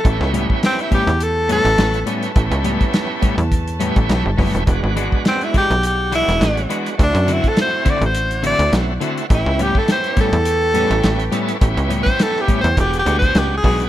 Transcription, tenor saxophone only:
0.00 0.32 A4 loud
0.66 0.82 C4 loud
0.81 0.92 E4 medium
0.94 1.25 G4 loud
1.23 1.50 A4 loud
1.52 2.07 A4 loud
5.28 5.46 C4 loud
5.44 5.55 E4 medium
5.58 5.84 G4 loud
5.87 6.13 G4 medium
6.15 6.70 E4 loud
7.03 7.34 D4 loud
7.32 7.50 E4 loud
7.49 7.58 A4 loud
7.61 7.92 C5 loud
7.90 8.03 D5 loud
8.06 8.44 C5 medium
8.46 8.73 D5 loud
9.34 9.64 E4 loud
9.63 9.79 G4 loud
9.78 9.89 A4 medium
9.92 10.18 C5 loud
10.21 11.31 A4 loud
12.03 12.24 C5 loud
12.22 12.43 A4 loud
12.41 12.59 G4 medium
12.61 12.78 C5 loud
12.80 12.97 G4 loud
12.99 13.17 G4 loud
13.19 13.40 C5 loud
13.38 13.55 G4 medium
13.57 13.84 G#4 loud

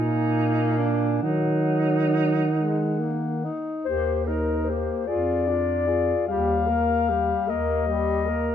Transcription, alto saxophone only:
0.00 0.79 D#4 medium
0.78 1.22 D4 medium
1.23 3.40 D#4 medium
3.87 4.29 G4 soft
4.28 4.71 A#4 soft
4.70 5.06 G4 soft
5.07 5.51 G#4 soft
5.50 5.89 F4 soft
5.87 6.27 G#4 soft
6.27 6.68 G4 soft
6.67 7.11 A#4 soft
7.09 7.49 G4 soft
7.48 7.87 A#4 soft
7.88 8.27 G4 soft
8.26 8.54 A#4 soft

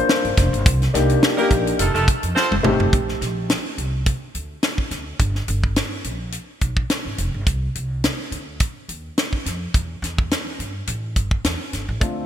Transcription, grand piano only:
0.00 0.68 A#3 medium
0.00 0.68 D4 medium
0.00 0.68 F4 medium
0.00 0.67 A4 loud
0.00 0.68 A#4 medium
0.00 0.58 C5 medium
0.93 1.21 A#3 medium
0.93 1.21 D4 medium
0.93 1.21 D#4 medium
0.93 1.22 G4 loud
1.37 1.79 A#3 medium
1.37 1.79 D4 medium
1.37 1.79 D#4 medium
1.37 1.79 G4 medium
2.63 2.83 A3 loud
2.63 2.83 C4 medium
2.63 2.83 D#4 medium
2.63 2.83 G4 loud
12.00 12.25 A3 medium
12.00 12.25 C4 medium
12.00 12.25 D4 medium
12.00 12.25 F4 medium

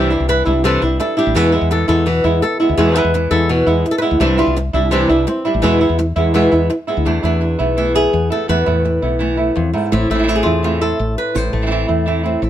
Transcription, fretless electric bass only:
0.00 0.16 C2 medium
0.20 0.43 C2 medium
0.46 0.77 C2 medium
0.82 0.97 C2 medium
1.26 1.34 A1 medium
1.35 1.58 E2 medium
1.61 1.85 E2 medium
1.88 2.19 E2 medium
2.24 2.40 E2 medium
2.69 2.77 D2 medium
2.78 3.01 E2 medium
3.04 3.27 E2 medium
3.31 3.62 E2 medium
3.67 3.82 E2 medium
4.11 4.19 D2 medium
4.20 4.43 C2 medium
4.47 4.70 C2 medium
4.73 5.04 C2 medium
5.09 5.25 C2 medium
5.54 5.62 A1 medium
5.62 5.86 E2 medium
5.89 6.13 E2 medium
6.16 6.47 E2 medium
6.52 6.68 E2 medium
6.97 7.05 D2 medium
7.06 7.21 E2 medium
7.23 7.54 E2 medium
7.60 8.06 B1 medium
8.13 8.29 E2 medium
8.49 8.64 E2 medium
8.67 8.98 E2 medium
9.02 9.49 B1 medium
9.56 9.72 E2 medium
9.92 10.08 A1 medium
10.10 10.41 A1 medium
10.46 10.92 E2 medium
10.99 11.15 A1 medium
11.35 11.51 A1 medium
11.53 11.84 A1 medium
11.89 12.35 E2 medium
12.42 12.50 A1 medium

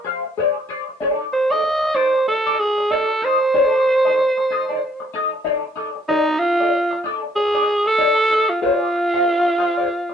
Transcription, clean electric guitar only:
0.04 0.21 G#4 medium
0.04 0.22 C5 medium
0.04 0.23 F5 medium
0.25 muted clean electric guitar stroke soft
0.37 0.54 G#4 medium
0.37 0.54 C5 medium
0.37 0.55 D5 medium
0.58 muted clean electric guitar stroke soft
0.69 0.82 G#4 medium
0.69 0.82 C5 medium
0.69 0.83 D5 medium
0.88 muted clean electric guitar stroke soft
1.00 1.23 D#4 medium
1.00 1.24 A4 medium
1.00 1.24 D5 medium
1.32 muted clean electric guitar stroke soft
1.50 1.61 D#4 medium
1.50 1.60 A4 medium
1.50 1.60 D5 medium
1.63 muted clean electric guitar stroke soft
1.83 muted clean electric guitar stroke soft
1.94 2.12 D#4 medium
1.94 2.12 A4 medium
1.94 2.12 D5 medium
2.14 muted clean electric guitar stroke medium
2.27 muted clean electric guitar stroke soft
2.47 2.58 D#4 medium
2.47 2.59 A4 medium
2.47 2.60 D#5 medium
2.59 muted clean electric guitar stroke soft
2.78 muted clean electric guitar stroke soft
2.91 3.07 D#4 medium
2.91 3.08 A4 medium
2.91 3.08 D5 medium
3.10 muted clean electric guitar stroke soft
3.22 3.35 D#4 medium
3.22 3.36 A4 medium
3.22 3.36 D#5 medium
3.41 muted clean electric guitar stroke soft
3.54 3.77 D#4 medium
3.54 3.77 A4 loud
3.54 3.78 D5 loud
3.86 muted clean electric guitar stroke soft
4.05 4.15 D#4 medium
4.05 4.14 A4 medium
4.05 4.14 D#5 medium
4.19 muted clean electric guitar stroke soft
4.37 muted clean electric guitar stroke soft
4.50 4.63 D#4 medium
4.50 4.64 A4 medium
4.50 4.64 D#5 medium
4.69 4.78 D#4 medium
4.69 4.78 A4 medium
4.69 4.78 D5 medium
5.00 muted clean electric guitar stroke soft
5.14 5.30 D#4 medium
5.14 5.30 A4 medium
5.14 5.31 D#5 medium
5.33 muted clean electric guitar stroke soft
5.44 5.61 D#4 medium
5.44 5.61 A4 medium
5.44 5.62 D5 medium
5.63 muted clean electric guitar stroke soft
5.76 5.89 D#4 medium
5.76 5.90 A4 medium
5.76 5.90 D5 medium
5.95 muted clean electric guitar stroke soft
6.09 6.25 D#4 medium
6.09 6.25 A4 medium
6.09 6.26 D5 medium
6.41 muted clean electric guitar stroke soft
6.60 6.69 D#4 medium
6.60 6.69 A4 medium
6.60 6.68 D5 medium
6.73 muted clean electric guitar stroke soft
6.91 muted clean electric guitar stroke soft
7.04 7.20 D#4 medium
7.04 7.21 A4 medium
7.04 7.21 D5 medium
7.24 muted clean electric guitar stroke soft
7.36 muted clean electric guitar stroke soft
7.55 7.66 D#4 medium
7.55 7.67 A4 medium
7.55 7.68 D#5 medium
7.67 muted clean electric guitar stroke soft
7.86 muted clean electric guitar stroke soft
7.98 8.15 D#4 medium
7.98 8.15 A4 medium
7.98 8.16 D5 loud
8.18 muted clean electric guitar stroke medium
8.31 8.43 D#4 medium
8.31 8.44 A4 medium
8.31 8.44 D#5 medium
8.50 muted clean electric guitar stroke soft
8.62 8.85 G#4 medium
8.62 8.85 C5 medium
8.62 8.86 D5 medium
8.94 muted clean electric guitar stroke soft
9.14 9.23 G#4 medium
9.14 9.22 C5 medium
9.14 9.22 F5 medium
9.26 muted clean electric guitar stroke soft
9.45 muted clean electric guitar stroke soft
9.58 9.71 G#4 medium
9.58 9.71 C5 medium
9.58 9.72 F5 medium
9.77 9.87 G#4 medium
9.77 9.86 C5 medium
9.77 9.86 D5 medium
10.09 muted clean electric guitar stroke soft

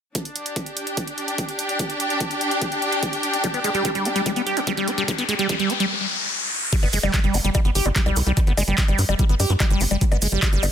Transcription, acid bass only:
3.44 3.47 G3 loud
3.54 3.60 B3 medium
3.64 3.70 G#3 medium
3.75 3.83 G3 loud
3.85 3.90 G3 loud
3.95 4.07 G3 medium
4.05 4.09 D4 medium
4.16 4.21 G3 loud
4.26 4.32 G3 loud
4.36 4.42 B3 medium
4.46 4.58 G4 medium
4.57 4.60 G3 medium
4.67 4.73 G3 loud
4.77 4.89 G3 loud
4.88 4.91 D4 medium
4.98 5.04 G3 loud
5.08 5.12 G3 loud
5.18 5.24 B3 medium
5.29 5.34 G#3 medium
5.39 5.47 G3 loud
5.49 5.55 G3 loud
5.60 5.71 G3 loud
5.70 5.73 D4 medium
5.80 5.86 G3 loud
6.73 6.76 G3 loud
6.83 6.88 B3 medium
6.93 6.99 G#3 loud
7.03 7.12 G3 loud
7.14 7.19 G3 loud
7.24 7.36 G3 loud
7.34 7.38 D4 medium
7.44 7.50 G3 loud
7.55 7.60 G3 loud
7.65 7.71 B3 medium
7.75 7.87 G4 medium
7.86 7.89 G3 medium
7.96 8.01 G3 loud
8.06 8.18 G3 loud
8.16 8.20 D4 medium
8.27 8.32 G3 loud
8.37 8.40 G3 loud
8.47 8.53 B3 medium
8.57 8.63 G#3 loud
8.68 8.76 G3 loud
8.88 9.00 G3 medium
8.99 9.02 D4 medium
9.09 9.14 G3 loud
9.19 9.25 G3 loud
9.29 9.35 B3 medium
9.40 9.51 G4 medium
9.50 9.53 G3 medium
9.60 9.66 G3 loud
9.71 9.82 G3 loud
9.81 9.84 D4 medium
9.91 9.97 G3 loud
10.01 10.05 G3 loud
10.12 10.17 B3 medium
10.22 10.27 G#3 loud
10.32 10.41 G3 loud
10.53 10.65 G3 loud
10.63 10.66 D4 medium

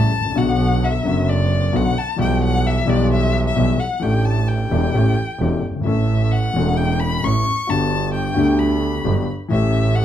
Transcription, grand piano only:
0.00 0.10 A3 medium
0.20 0.25 G#1 medium
0.25 0.31 A1 medium
0.31 0.36 A#1 medium
0.31 1.00 D3 medium
0.35 1.01 B1 medium
0.35 1.01 B2 medium
0.35 1.01 F#3 medium
0.35 1.01 B3 medium
0.35 1.02 F#4 medium
1.03 1.70 F#1 medium
1.03 1.70 F#2 medium
1.03 1.69 D3 medium
1.03 1.70 F#3 medium
1.03 1.70 B3 medium
1.07 1.71 F#4 medium
1.73 1.92 B1 medium
1.73 1.92 B2 medium
1.73 1.92 D3 medium
1.73 1.92 F#3 medium
1.73 1.93 B3 medium
1.73 1.93 F#4 medium
2.16 2.84 B1 medium
2.16 2.84 B2 medium
2.16 2.83 E3 medium
2.16 2.84 G3 medium
2.16 2.84 B3 medium
2.16 2.85 G4 medium
2.85 3.53 B1 medium
2.85 3.53 B2 medium
2.85 3.51 E3 medium
2.85 3.52 G3 medium
2.85 3.53 B3 medium
2.89 3.54 G4 medium
3.56 3.76 B1 medium
3.56 3.75 B2 medium
3.56 3.75 E3 medium
3.56 3.75 G3 medium
3.56 3.76 B3 medium
3.56 3.76 G4 medium
4.00 4.67 A1 medium
4.00 4.67 A2 medium
4.00 4.66 E3 medium
4.00 4.67 A3 medium
4.00 4.68 D4 medium
4.04 4.69 G4 medium
4.71 4.91 E1 medium
4.71 4.91 E2 medium
4.71 4.91 E3 medium
4.71 4.91 A3 medium
4.71 4.91 D4 medium
4.71 4.91 G4 medium
4.94 5.14 A1 medium
4.94 5.14 A2 medium
4.94 5.14 E3 medium
4.94 5.14 A3 medium
4.94 5.14 C#4 medium
4.94 5.14 G4 medium
5.40 5.60 E1 medium
5.40 5.60 E2 medium
5.40 5.60 E3 medium
5.40 5.60 A3 medium
5.40 5.60 C#4 medium
5.40 5.60 G4 medium
5.70 5.75 F#1 soft
5.75 5.81 G1 medium
5.81 5.86 G#1 medium
5.81 6.50 E3 medium
5.85 6.51 A1 medium
5.85 6.51 A2 medium
5.85 6.51 A3 medium
5.85 6.52 C#4 medium
5.85 6.52 A4 medium
6.53 7.21 E1 medium
6.53 7.21 E2 medium
6.53 7.19 E3 medium
6.53 7.20 A3 medium
6.53 7.21 C#4 medium
6.58 7.21 A4 medium
7.23 7.43 A1 medium
7.23 7.43 A2 medium
7.23 7.42 E3 medium
7.23 7.43 A3 medium
7.23 7.43 C#4 medium
7.23 7.43 A4 medium
7.67 8.34 G1 medium
7.67 8.34 G2 medium
7.67 8.34 B3 medium
7.67 8.35 D4 medium
7.67 8.33 F#4 medium
7.67 8.35 G4 medium
8.34 9.02 D2 medium
8.34 9.02 D3 medium
8.34 9.01 B3 medium
8.34 9.02 D4 medium
8.34 9.01 F#4 medium
8.38 9.03 G4 medium
9.04 9.24 G1 medium
9.04 9.24 G2 medium
9.04 9.24 F#3 medium
9.04 9.24 B3 medium
9.04 9.25 D4 medium
9.04 9.25 G4 medium
9.48 10.04 A1 medium
9.48 10.04 A2 medium
9.48 10.04 E3 medium
9.48 10.04 A3 medium
9.48 10.04 C#4 medium
9.48 10.04 G4 medium

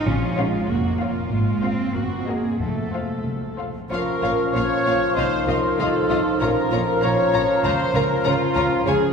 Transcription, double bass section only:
0.08 0.56 A#1 medium
0.69 1.19 F1 medium
1.32 1.82 G#1 medium
1.95 2.47 F#1 soft
2.60 3.12 F1 soft
3.26 3.77 C2 soft
3.91 3.99 A#1 soft
4.22 4.30 A#1 soft
4.54 4.62 A#1 soft
4.85 4.93 A#1 soft
5.17 5.25 C2 soft
5.47 5.55 C2 soft
5.78 5.86 C2 soft
6.10 6.18 C2 soft
6.41 6.49 A#1 soft
6.72 6.80 A#1 medium
7.03 7.11 A#1 medium
7.34 7.42 A#1 medium
7.64 7.72 C#2 medium
7.94 8.02 C#2 soft
8.26 8.34 C#2 medium
8.56 8.64 C#2 medium
8.87 8.95 C#2 medium

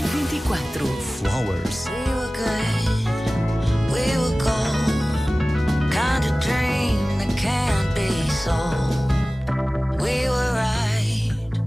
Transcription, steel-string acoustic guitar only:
0.00 0.40 D#3 medium
0.00 1.24 B3 medium
0.00 0.24 D#4 medium
0.05 0.44 F#4 medium
0.25 0.65 D#4 medium
0.45 0.81 F#2 medium
0.45 0.84 F#4 medium
0.66 1.05 D#4 medium
0.84 1.21 D#3 medium
0.84 1.23 F#4 medium
1.06 1.23 D#4 medium
1.25 1.61 E2 medium
1.25 2.84 G#3 medium
1.46 1.85 B3 medium
1.66 2.02 E3 medium
1.66 2.06 G#4 medium
1.86 2.25 B3 medium
2.06 2.42 B2 medium
2.06 2.45 G#4 medium
2.26 2.66 B3 medium
2.46 2.82 E3 medium
2.46 2.84 G#4 medium
2.67 2.87 B3 medium
2.86 3.22 A2 medium
2.86 4.45 A3 medium
3.07 3.47 C#4 medium
3.27 3.63 E3 medium
3.27 3.67 E4 medium
3.48 3.87 C#4 medium
3.68 4.03 E2 medium
3.68 4.07 E4 medium
3.88 4.27 C#4 medium
4.08 4.44 E3 medium
4.08 4.48 E4 medium
4.28 4.45 C#4 medium
4.48 4.84 B2 medium
4.48 4.87 D#3 medium
4.48 6.08 B3 medium
4.48 4.69 D#4 medium
4.48 4.88 F#4 medium
4.70 5.08 D#4 medium
4.88 5.24 D#3 medium
4.88 5.29 F#4 medium
5.10 5.48 D#4 medium
5.29 5.65 F#2 medium
5.29 6.07 F#4 medium
5.49 6.06 D#4 medium
5.69 5.89 C#3 medium
5.88 6.08 D#3 medium
6.08 6.44 E2 medium
6.08 7.67 G#3 medium
6.29 6.68 B3 medium
6.48 6.89 G#4 medium
6.69 7.09 B3 medium
6.89 7.25 B2 medium
6.89 7.28 G#4 medium
7.10 7.49 B3 medium
7.29 7.65 E3 medium
7.29 7.67 G#4 medium
7.50 7.90 B3 medium
7.70 8.06 E2 medium
7.91 8.29 B3 medium
8.10 8.46 E3 medium
8.10 8.70 G#4 medium
8.31 9.10 B3 medium
8.50 8.86 B2 medium
8.71 9.11 G#4 medium
8.89 9.08 E3 medium
9.09 9.28 E2 medium
9.09 9.28 E3 medium
9.09 9.28 G#3 medium
9.09 9.29 B3 medium
9.09 9.29 G#4 medium

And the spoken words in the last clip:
24. Flowers. We were good, we were gold. Kind of dream that can't be sold. We were right